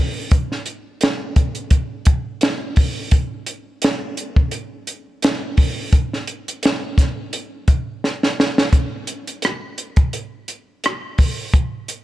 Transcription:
0.31 kick loud
0.31 closed hi-hat medium
0.52 snare soft
0.66 closed hi-hat medium
1.01 snare loud
1.01 closed hi-hat medium
1.36 kick medium
1.36 closed hi-hat medium
1.55 closed hi-hat soft
1.71 kick medium
1.71 closed hi-hat medium
2.05 kick medium
2.05 closed hi-hat medium
2.41 snare loud
2.41 closed hi-hat medium
2.76 kick medium
2.76 open hi-hat medium
3.11 kick medium
3.11 closed hi-hat medium
3.46 closed hi-hat medium
3.82 snare loud
3.82 closed hi-hat medium
4.17 closed hi-hat medium
4.36 kick medium
4.51 closed hi-hat medium
4.87 closed hi-hat medium
5.22 snare loud
5.22 closed hi-hat medium
5.57 kick medium
5.57 open hi-hat medium
5.93 kick medium
5.93 closed hi-hat medium
6.13 snare soft
6.27 closed hi-hat medium
6.48 closed hi-hat medium
6.63 snare loud
6.63 closed hi-hat medium
6.98 kick medium
6.98 snare soft
6.98 closed hi-hat medium
7.33 closed hi-hat medium
7.68 kick medium
7.68 closed hi-hat medium
8.04 snare soft
8.23 snare medium
8.40 snare medium
8.58 snare medium
8.73 kick medium
8.73 closed hi-hat medium
9.07 closed hi-hat medium
9.27 closed hi-hat medium
9.42 cross-stick medium
9.42 closed hi-hat medium
9.78 closed hi-hat medium
9.96 kick medium
9.96 closed hi-hat soft
10.13 closed hi-hat medium
10.48 closed hi-hat medium
10.84 cross-stick loud
10.84 closed hi-hat medium
11.18 kick medium
11.18 open hi-hat medium
11.54 kick medium
11.54 closed hi-hat medium
11.88 closed hi-hat medium

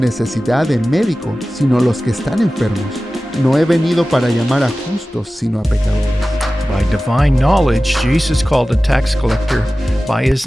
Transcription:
0.00 4.87 G#3 medium
0.00 4.88 G#3 medium
0.00 4.88 C4 medium
0.00 4.88 D#4 medium
0.00 4.88 F4 medium
0.00 4.88 C5 loud
0.00 4.89 C5 loud
0.00 riser medium
0.07 closed hi-hat medium
0.17 0.20 F5 loud
0.26 0.31 F4 medium
0.26 snare soft
0.26 closed hi-hat medium
0.46 0.51 F4 medium
0.46 closed hi-hat medium
0.65 0.73 G#4 medium
0.65 snare medium
0.65 closed hi-hat medium
0.75 0.80 D#5 medium
0.84 closed hi-hat medium
0.94 0.97 F5 loud
1.03 1.08 F4 medium
1.03 snare medium
1.03 closed hi-hat medium
1.22 1.28 F4 medium
1.22 closed hi-hat medium
1.42 1.49 G#4 medium
1.42 snare medium
1.42 closed hi-hat medium
1.51 1.56 D#5 medium
1.61 closed hi-hat medium
1.71 1.74 F5 loud
1.80 1.85 F4 medium
1.80 snare medium
1.80 closed hi-hat medium
1.99 2.05 F4 medium
1.99 closed hi-hat medium
2.18 2.26 G#4 medium
2.18 snare medium
2.18 closed hi-hat medium
2.28 2.33 D#5 medium
2.38 closed hi-hat medium
2.48 2.51 F5 loud
2.57 2.62 F4 medium
2.57 snare medium
2.57 closed hi-hat medium
2.76 2.81 F4 medium
2.76 snare medium
2.76 closed hi-hat medium
2.95 3.03 G#4 medium
2.95 snare medium
2.95 closed hi-hat medium
3.05 3.10 D#5 medium
3.15 snare medium
3.15 closed hi-hat medium
3.25 3.28 F5 medium
3.34 3.39 F4 medium
3.34 snare medium
3.34 closed hi-hat medium
3.53 3.58 F4 medium
3.53 snare medium
3.53 closed hi-hat medium
3.72 3.80 G#4 medium
3.72 snare medium
3.72 closed hi-hat medium
3.82 3.87 D#5 medium
3.92 snare medium
3.92 closed hi-hat medium
4.02 4.05 F5 loud
4.11 4.16 F4 medium
4.11 snare medium
4.11 closed hi-hat medium
4.21 snare medium
4.30 4.35 F4 medium
4.30 snare loud
4.30 closed hi-hat medium
4.40 snare medium
4.49 4.55 F4 medium
4.49 snare loud
4.49 closed hi-hat medium
4.59 snare medium
4.68 4.74 F4 medium
4.68 snare loud
4.68 closed hi-hat medium
4.78 snare medium
4.88 4.93 F4 medium
5.07 5.12 F4 medium
5.26 5.32 F4 medium
5.45 5.51 F4 medium
5.65 6.78 G#1 loud
5.65 6.78 G#3 medium
5.65 6.78 C4 medium
5.65 6.78 D#4 medium
5.65 6.78 F4 medium
5.65 6.78 C5 loud
5.65 5.80 D#5 loud
5.65 kick loud
5.65 closed hi-hat medium
5.65 crash loud
5.65 downlifter medium
5.84 closed hi-hat medium
6.03 closed hi-hat medium
6.22 6.42 D#5 loud
6.22 clap medium
6.22 closed hi-hat medium
6.42 clap loud
6.42 closed hi-hat medium
6.61 closed hi-hat medium
6.80 6.92 G#1 loud
6.80 6.94 G#3 loud
6.80 6.94 C4 medium
6.80 6.94 D#4 medium
6.80 6.94 F4 medium
6.80 6.94 C5 loud
6.80 closed hi-hat medium
6.90 7.00 D#5 medium
6.99 open hi-hat medium
7.19 8.32 G#1 loud
7.19 8.32 G#3 medium
7.19 8.32 C4 medium
7.19 8.32 D#4 medium
7.19 8.32 F4 medium
7.19 8.32 C5 loud
7.19 kick loud
7.19 closed hi-hat medium
7.38 7.57 C5 loud
7.38 closed hi-hat medium
7.57 closed hi-hat medium
7.76 7.91 C5 medium
7.76 closed hi-hat medium
7.96 clap loud
7.96 closed hi-hat medium
8.15 closed hi-hat medium
8.34 8.46 G#1 loud
8.34 8.47 G#3 loud
8.34 8.47 C4 medium
8.34 8.47 D#4 medium
8.34 8.47 F4 loud
8.34 8.47 C5 loud
8.34 8.48 C5 loud
8.34 closed hi-hat medium
8.44 kick medium
8.53 8.63 C#5 medium
8.53 open hi-hat medium
8.72 9.86 G#1 loud
8.72 9.86 G#3 medium
8.72 9.86 C4 medium
8.72 9.86 D#4 medium
8.72 9.86 F4 medium
8.72 9.86 C5 loud
8.72 8.87 D#5 loud
8.72 kick loud
8.72 closed hi-hat medium
8.92 closed hi-hat medium
9.11 closed hi-hat medium
9.30 9.50 D#5 loud
9.30 clap medium
9.30 closed hi-hat medium
9.49 clap loud
9.49 closed hi-hat medium
9.69 closed hi-hat medium
9.88 9.99 G#1 loud
9.88 10.01 G#3 loud
9.88 10.01 C4 medium
9.88 10.01 D#4 loud
9.88 10.01 F4 medium
9.88 10.01 C5 loud
9.88 closed hi-hat medium
9.98 10.07 D#5 medium
10.07 open hi-hat medium
10.26 10.32 G#1 loud
10.26 10.32 G#3 medium
10.26 10.32 C4 medium
10.26 10.32 D#4 medium
10.26 10.32 F4 medium
10.26 10.32 C5 loud
10.26 kick loud
10.26 closed hi-hat medium

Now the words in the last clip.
necesidad de médico, sino los que están enfermos. No he venido para llamar a justos, sino a pecadores. By divine knowledge, Jesus called a tax collector by his